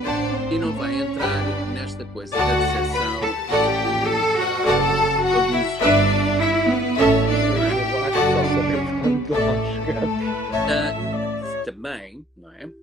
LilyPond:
<<
  \new Staff \with { instrumentName = "Violin section" } { \time 4/4 \key g \lydian \tempo 4 = 104 <fis'' a''>8 r4. <g'' b''>8 r4. | \key d \major <fis'' a''>8 r4. <fis'' a''>8 r4. | <fis'' a''>8 r4. e''8 r4. | <e'' a''>8 r4. <fis'' a''>8 r4. |
<e'' a''>8 r4. <e'' a''>8 r4. | }
  \new Staff \with { instrumentName = "Violin section" } { \time 4/4 \key g \lydian d''8 c''8 a'16 cis''8. d''4 r4 | \key d \major fis''4 b''8 a''8 fis''16 g''8. a''8 fis''8 | fis''16 a''8. fis''8 e''8 d''4 e''8 b'8 | cis''8 d''8 e''16 g''8. fis''8 d''8 cis''8 b'8 |
a'2. r4 | }
  \new Staff \with { instrumentName = "Viola section" } { \time 4/4 \key g \lydian c''8 r4. <g' b'>8 r4. | \key d \major <a' d''>8 r4. <a' d''>8 r4. | <a' d''>8 r4. <b' e''>8 r4. | <a' e''>8 r4. <a' d''>8 r4. |
<a' d''>8 r8 a'8 b'8 cis''16 e''8. d''8 cis''8 | }
  \new Staff \with { instrumentName = "Cello section" } { \time 4/4 \key g \lydian d'8 c'8 a16 cis'8. d'4 r4 | \key d \major fis'4 b'8 a'8 fis'16 g'8. a'8 fis'8 | fis'16 a'8. fis'8 e'8 d'4 e'8 b8 | cis'8 d'8 e'16 g'8. fis'8 d'8 cis'8 b8 |
a2. r4 | }
  \new Staff \with { instrumentName = "Double bass section" } { \clef bass \time 4/4 \key g \lydian a,,4 r4 g,,4 r4 | \key d \major d,4 r4 a,,4 r4 | fis,,4 r4 g,,4 r4 | a,,4 r4 fis,,4 r4 |
a,,4 r4 a,,4 r4 | }
>>